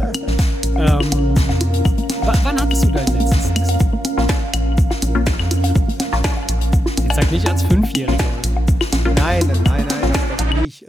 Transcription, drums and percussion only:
0.03 low woodblock soft
0.14 closed hi-hat medium
0.14 claves medium
0.14 shaker medium
0.27 snare soft
0.39 kick loud
0.39 snare loud
0.39 closed hi-hat soft
0.39 low woodblock soft
0.39 shaker medium
0.63 closed hi-hat medium
0.63 shaker medium
0.76 low woodblock soft
0.88 kick loud
0.88 shaker medium
1.00 snare medium
1.00 claves medium
1.12 closed hi-hat medium
1.12 low woodblock soft
1.12 shaker medium
1.36 kick loud
1.36 snare loud
1.36 shaker medium
1.49 snare soft
1.49 low woodblock soft
1.61 closed hi-hat medium
1.61 shaker medium
1.74 closed hi-hat soft
1.85 kick loud
1.85 claves medium
1.85 low woodblock soft
1.85 shaker medium
1.98 closed hi-hat soft
2.10 snare medium
2.10 closed hi-hat medium
2.10 shaker medium
2.22 snare soft
2.22 low woodblock soft
2.34 kick loud
2.34 snare loud
2.34 closed hi-hat soft
2.34 shaker medium
2.58 closed hi-hat medium
2.58 low woodblock soft
2.58 shaker medium
2.71 closed hi-hat soft
2.71 claves medium
2.83 kick loud
2.83 shaker medium
2.96 snare soft
2.96 low woodblock soft
3.07 closed hi-hat medium
3.07 shaker medium
3.20 closed hi-hat soft
3.32 kick loud
3.32 snare loud
3.32 low woodblock soft
3.32 shaker medium
3.56 closed hi-hat medium
3.56 claves medium
3.56 shaker medium
3.69 closed hi-hat soft
3.69 low woodblock soft
3.80 kick loud
3.80 low woodblock soft
3.80 shaker medium
4.05 closed hi-hat medium
4.05 shaker medium
4.18 snare soft
4.18 low woodblock soft
4.29 kick loud
4.29 snare loud
4.29 snare medium
4.29 closed hi-hat soft
4.29 cowbell medium
4.29 shaker medium
4.54 closed hi-hat medium
4.54 claves medium
4.54 low woodblock soft
4.54 shaker medium
4.78 kick loud
4.78 shaker medium
4.90 snare medium
4.90 low woodblock soft
5.02 closed hi-hat medium
5.02 shaker medium
5.26 kick loud
5.26 snare loud
5.26 snare medium
5.26 low woodblock soft
5.26 shaker medium
5.39 snare soft
5.39 claves medium
5.51 closed hi-hat medium
5.51 shaker medium
5.64 closed hi-hat soft
5.64 low woodblock soft
5.75 kick loud
5.75 shaker medium
5.89 closed hi-hat soft
6.00 snare medium
6.00 closed hi-hat medium
6.00 low woodblock soft
6.00 shaker medium
6.12 snare soft
6.24 kick loud
6.24 snare loud
6.24 snare medium
6.24 closed hi-hat soft
6.24 cowbell medium
6.24 claves medium
6.24 shaker medium
6.37 low woodblock soft
6.49 closed hi-hat medium
6.49 shaker medium
6.61 closed hi-hat soft
6.73 kick loud
6.73 low woodblock soft
6.73 shaker medium
6.86 snare soft
6.97 closed hi-hat medium
6.97 shaker medium
7.10 closed hi-hat soft
7.10 cowbell medium
7.10 claves medium
7.10 low woodblock soft
7.21 kick loud
7.21 snare loud
7.21 snare medium
7.21 shaker medium
7.46 closed hi-hat medium
7.46 cowbell medium
7.46 low woodblock soft
7.46 shaker medium
7.58 closed hi-hat soft
7.70 kick loud
7.70 shaker medium
7.83 low woodblock soft
7.95 closed hi-hat medium
7.95 claves medium
7.95 shaker medium
8.08 snare soft
8.19 kick medium
8.19 snare loud
8.19 snare medium
8.19 closed hi-hat soft
8.19 cowbell medium
8.19 low woodblock soft
8.19 shaker medium
8.44 closed hi-hat medium
8.44 shaker medium
8.57 low woodblock soft
8.68 kick loud
8.68 shaker medium
8.81 snare medium
8.81 claves medium
8.92 snare loud
8.92 closed hi-hat medium
8.92 low woodblock soft
8.92 shaker medium
9.17 kick loud
9.17 snare medium
9.17 snare loud
9.17 shaker medium
9.30 snare soft
9.30 low woodblock soft
9.41 closed hi-hat medium
9.41 shaker medium
9.54 closed hi-hat soft
9.66 kick loud
9.66 claves medium
9.66 low woodblock soft
9.66 shaker medium
9.78 closed hi-hat soft
9.89 snare medium
9.89 closed hi-hat medium
9.89 shaker medium
10.02 snare soft
10.02 low woodblock soft
10.14 kick loud
10.14 snare loud
10.14 snare medium
10.14 closed hi-hat soft
10.14 cowbell medium
10.14 shaker medium
10.39 closed hi-hat medium
10.39 low woodblock soft
10.52 claves medium

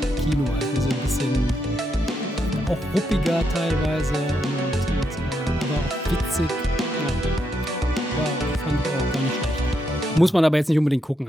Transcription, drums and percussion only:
0.02 open hi-hat medium
0.17 closed hi-hat soft
0.32 kick loud
0.32 closed hi-hat medium
0.46 closed hi-hat soft
0.61 open hi-hat medium
0.76 closed hi-hat medium
0.91 snare loud
0.91 closed hi-hat medium
1.05 closed hi-hat soft
1.20 open hi-hat medium
1.35 closed hi-hat medium
1.49 kick loud
1.49 closed hi-hat medium
1.64 closed hi-hat soft
1.79 open hi-hat medium
1.93 closed hi-hat soft
2.08 snare loud
2.08 closed hi-hat medium
2.23 closed hi-hat soft
2.38 open hi-hat medium
2.38 high tom medium
2.52 closed hi-hat medium
2.52 mid tom medium
2.67 kick loud
2.67 closed hi-hat medium
2.82 closed hi-hat soft
2.97 open hi-hat medium
3.11 closed hi-hat medium
3.26 snare loud
3.26 closed hi-hat medium
3.41 closed hi-hat soft
3.56 open hi-hat medium
3.70 closed hi-hat medium
3.85 kick loud
3.85 closed hi-hat medium
4.00 closed hi-hat soft
4.14 open hi-hat medium
4.29 closed hi-hat medium
4.44 snare loud
4.44 closed hi-hat medium
4.58 closed hi-hat soft
4.73 open hi-hat medium
4.88 closed hi-hat medium
5.02 kick loud
5.02 closed hi-hat medium
5.17 closed hi-hat soft
5.32 open hi-hat medium
5.47 closed hi-hat medium
5.61 snare loud
5.61 closed hi-hat medium
5.76 closed hi-hat soft
5.91 open hi-hat medium
6.05 closed hi-hat medium
6.20 kick loud
6.20 closed hi-hat medium
6.35 closed hi-hat soft
6.49 open hi-hat medium
6.64 closed hi-hat medium
6.79 snare loud
6.79 closed hi-hat medium
6.94 closed hi-hat soft
7.09 open hi-hat medium
7.23 closed hi-hat medium
7.38 kick loud
7.38 closed hi-hat medium
7.52 closed hi-hat soft
7.67 open hi-hat medium
7.82 closed hi-hat soft
7.97 snare loud
7.97 closed hi-hat medium
8.11 closed hi-hat soft
8.26 open hi-hat medium
8.41 closed hi-hat medium
8.55 kick loud
8.55 closed hi-hat medium
8.70 closed hi-hat soft
8.85 open hi-hat medium
9.00 closed hi-hat medium
9.14 snare loud
9.14 closed hi-hat medium
9.29 closed hi-hat soft
9.43 open hi-hat medium
9.58 closed hi-hat medium
9.73 kick loud
9.73 closed hi-hat medium
9.88 closed hi-hat soft
10.02 open hi-hat medium

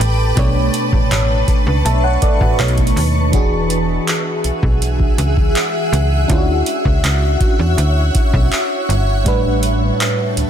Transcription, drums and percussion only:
0.01 closed hi-hat medium
0.37 kick loud
0.37 closed hi-hat medium
0.74 closed hi-hat medium
0.92 kick medium
1.11 clap loud
1.11 closed hi-hat medium
1.48 kick loud
1.48 closed hi-hat medium
1.86 closed hi-hat medium
2.22 kick medium
2.22 closed hi-hat medium
2.41 kick medium
2.59 clap loud
2.59 closed hi-hat soft
2.68 closed hi-hat soft
2.78 kick medium
2.78 closed hi-hat medium
2.87 closed hi-hat medium
2.97 open hi-hat medium
3.33 kick loud
3.33 closed hi-hat medium
3.70 closed hi-hat medium
4.08 clap loud
4.08 closed hi-hat medium
4.44 closed hi-hat medium
4.63 kick loud
4.82 closed hi-hat medium
5.00 kick medium
5.18 closed hi-hat medium
5.37 kick medium
5.55 clap loud
5.55 closed hi-hat medium
5.93 closed hi-hat medium
6.30 kick loud
6.30 closed hi-hat medium
6.66 closed hi-hat medium
6.85 kick medium
7.04 clap loud
7.04 closed hi-hat medium
7.40 kick loud
7.40 closed hi-hat medium
7.78 closed hi-hat medium
8.15 kick medium
8.15 closed hi-hat medium
8.33 kick medium
8.52 clap loud
8.52 closed hi-hat medium
8.90 closed hi-hat medium
9.26 kick loud
9.26 closed hi-hat medium
9.63 closed hi-hat medium
10.00 clap loud
10.00 closed hi-hat medium
10.37 closed hi-hat medium

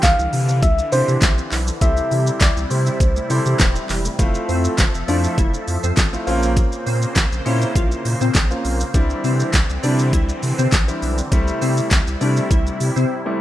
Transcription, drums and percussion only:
0.03 kick loud
0.03 snare medium
0.03 clap loud
0.03 closed hi-hat medium
0.03 shaker medium
0.19 shaker soft
0.33 open hi-hat medium
0.33 shaker medium
0.48 shaker medium
0.63 kick loud
0.63 closed hi-hat medium
0.63 shaker medium
0.79 shaker medium
0.92 open hi-hat medium
0.92 shaker medium
1.08 shaker medium
1.22 kick loud
1.22 snare medium
1.22 clap medium
1.22 clap loud
1.22 closed hi-hat medium
1.22 shaker medium
1.38 shaker medium
1.52 clap medium
1.52 open hi-hat medium
1.52 shaker medium
1.67 shaker medium
1.81 kick loud
1.81 closed hi-hat medium
1.81 shaker medium
1.97 shaker medium
2.11 open hi-hat medium
2.11 shaker medium
2.27 shaker medium
2.41 kick loud
2.41 snare medium
2.41 clap medium
2.41 clap loud
2.41 closed hi-hat medium
2.41 shaker medium
2.57 shaker soft
2.71 open hi-hat medium
2.71 shaker medium
2.86 shaker medium
3.00 kick loud
3.00 closed hi-hat medium
3.00 shaker medium
3.16 shaker medium
3.30 open hi-hat medium
3.30 shaker medium
3.46 shaker medium
3.59 kick loud
3.59 snare loud
3.59 clap medium
3.59 clap loud
3.59 closed hi-hat medium
3.59 shaker medium
3.76 shaker medium
3.89 clap medium
3.89 open hi-hat medium
3.89 shaker medium
4.05 shaker medium
4.19 kick loud
4.19 closed hi-hat medium
4.19 shaker medium
4.35 shaker medium
4.49 open hi-hat medium
4.49 shaker medium
4.64 shaker medium
4.78 kick loud
4.78 snare medium
4.78 clap loud
4.78 closed hi-hat medium
4.78 shaker medium
4.95 shaker soft
5.08 open hi-hat medium
5.08 shaker medium
5.24 shaker medium
5.38 kick loud
5.38 closed hi-hat medium
5.38 shaker medium
5.54 shaker medium
5.68 open hi-hat medium
5.68 shaker medium
5.83 shaker medium
5.97 kick loud
5.97 snare medium
5.97 clap medium
5.97 clap loud
5.97 closed hi-hat medium
5.97 shaker medium
6.13 shaker medium
6.27 open hi-hat medium
6.27 shaker medium
6.43 shaker medium
6.57 kick loud
6.57 closed hi-hat medium
6.57 shaker medium
6.72 shaker medium
6.87 open hi-hat medium
6.87 shaker medium
7.02 shaker medium
7.16 kick loud
7.16 snare medium
7.16 clap medium
7.16 clap loud
7.16 closed hi-hat medium
7.16 shaker medium
7.32 shaker soft
7.46 open hi-hat medium
7.46 shaker medium
7.62 shaker medium
7.76 kick loud
7.76 closed hi-hat medium
7.76 shaker medium
7.92 shaker medium
8.05 open hi-hat medium
8.05 shaker medium
8.21 shaker medium
8.35 kick loud
8.35 snare medium
8.35 clap medium
8.35 clap loud
8.35 closed hi-hat medium
8.35 shaker medium
8.51 shaker medium
8.65 open hi-hat medium
8.65 shaker medium
8.80 shaker medium
8.94 kick loud
8.94 closed hi-hat medium
8.94 shaker medium
9.10 shaker medium
9.24 open hi-hat medium
9.24 shaker medium
9.40 shaker medium
9.53 kick loud
9.53 snare medium
9.53 clap loud
9.53 closed hi-hat medium
9.53 shaker medium
9.70 shaker soft
9.83 open hi-hat medium
9.83 shaker medium
9.99 shaker medium
10.13 kick loud
10.13 closed hi-hat medium
10.13 shaker medium
10.29 shaker medium
10.43 open hi-hat medium
10.43 shaker medium
10.59 shaker medium
10.72 kick loud
10.72 snare medium
10.72 clap medium
10.72 clap loud
10.72 closed hi-hat medium
10.72 shaker medium
10.88 shaker medium
11.02 open hi-hat medium
11.02 shaker medium
11.18 shaker medium
11.32 kick loud
11.32 closed hi-hat medium
11.32 shaker medium
11.47 shaker medium
11.62 open hi-hat medium
11.62 shaker medium
11.77 shaker medium
11.91 kick loud
11.91 snare medium
11.91 clap medium
11.91 clap loud
11.91 closed hi-hat medium
11.91 shaker medium
12.07 shaker medium
12.21 open hi-hat medium
12.21 shaker medium
12.37 shaker medium
12.51 kick loud
12.51 closed hi-hat medium
12.51 shaker medium
12.67 shaker medium
12.80 open hi-hat medium
12.80 shaker medium
12.96 shaker medium

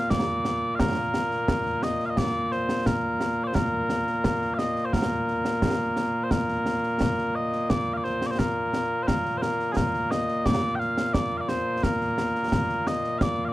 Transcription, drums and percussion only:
0.10 concert bass drum medium
0.10 snare loud
0.45 snare medium
0.80 concert bass drum medium
0.80 snare loud
0.97 snare soft
1.14 snare medium
1.31 snare soft
1.48 concert bass drum medium
1.48 snare loud
1.66 snare soft
1.83 snare medium
2.00 snare soft
2.17 concert bass drum medium
2.17 snare medium
2.52 snare soft
2.69 snare medium
2.86 concert bass drum medium
2.86 snare loud
3.21 snare medium
3.55 concert bass drum medium
3.55 snare medium
3.90 snare medium
4.07 snare soft
4.24 concert bass drum medium
4.24 snare loud
4.42 snare soft
4.59 snare medium
4.76 snare soft
4.93 concert bass drum medium
4.93 snare medium
5.28 snare soft
5.45 snare medium
5.62 concert bass drum medium
5.62 snare loud
5.96 snare medium
6.31 concert bass drum medium
6.31 snare medium
6.48 snare soft
6.66 snare medium
6.84 snare soft
7.01 concert bass drum medium
7.01 snare loud
7.18 snare soft
7.53 snare soft
7.70 concert bass drum medium
7.70 snare loud
8.04 snare soft
8.22 snare medium
8.39 concert bass drum medium
8.39 snare loud
8.73 snare medium
9.08 concert bass drum medium
9.08 snare medium
9.25 snare soft
9.42 snare medium
9.60 snare soft
9.77 concert bass drum medium
9.77 snare loud
9.94 snare soft
10.12 snare medium
10.28 snare soft
10.46 concert bass drum medium
10.46 snare loud
10.81 snare soft
10.97 snare medium
11.14 concert bass drum medium
11.14 snare loud
11.49 snare medium
11.83 concert bass drum medium
11.83 snare medium
12.01 snare soft
12.18 snare medium
12.35 snare soft
12.52 concert bass drum medium
12.52 snare loud
12.69 snare soft
12.87 snare medium
13.04 snare soft
13.21 concert bass drum medium
13.21 snare loud

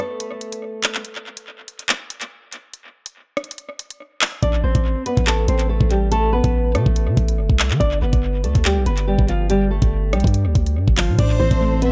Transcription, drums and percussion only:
0.20 closed hi-hat medium
0.41 closed hi-hat medium
0.52 closed hi-hat medium
0.84 clap loud
0.84 closed hi-hat medium
0.95 clap medium
1.05 closed hi-hat medium
1.37 closed hi-hat medium
1.68 closed hi-hat medium
1.79 closed hi-hat medium
1.89 clap loud
2.10 closed hi-hat medium
2.21 closed hi-hat medium
2.52 closed hi-hat medium
2.74 closed hi-hat medium
3.06 closed hi-hat medium
3.37 cross-stick medium
3.37 closed hi-hat soft
3.44 closed hi-hat medium
3.51 closed hi-hat medium
3.58 closed hi-hat medium
3.79 closed hi-hat medium
3.90 closed hi-hat medium
4.21 clap loud
4.21 open hi-hat medium
4.43 kick loud
4.43 closed hi-hat medium
4.75 kick medium
4.75 closed hi-hat medium
5.06 closed hi-hat medium
5.17 kick loud
5.17 closed hi-hat medium
5.27 clap loud
5.48 closed hi-hat medium
5.59 closed hi-hat medium
5.81 kick medium
5.91 closed hi-hat medium
6.12 closed hi-hat medium
6.44 kick medium
6.44 closed hi-hat medium
6.75 cross-stick medium
6.75 closed hi-hat medium
6.86 kick loud
6.96 closed hi-hat medium
7.17 kick medium
7.17 closed hi-hat medium
7.28 closed hi-hat medium
7.50 kick loud
7.59 clap loud
7.59 closed hi-hat medium
7.71 clap medium
7.81 kick loud
7.81 closed hi-hat medium
8.13 kick medium
8.13 closed hi-hat medium
8.44 closed hi-hat medium
8.55 kick loud
8.55 closed hi-hat medium
8.65 clap loud
8.86 closed hi-hat medium
8.97 closed hi-hat medium
9.19 kick loud
9.29 closed hi-hat medium
9.50 closed hi-hat medium
9.82 kick medium
9.82 closed hi-hat medium
10.13 cross-stick medium
10.13 closed hi-hat soft
10.20 closed hi-hat medium
10.24 kick loud
10.24 closed hi-hat medium
10.34 closed hi-hat medium
10.55 kick medium
10.55 closed hi-hat medium
10.66 closed hi-hat medium
10.88 kick medium
10.97 clap loud
10.97 open hi-hat medium
11.19 kick loud
11.19 closed hi-hat medium
11.19 crash loud
11.51 kick medium
11.51 closed hi-hat medium
11.82 closed hi-hat medium

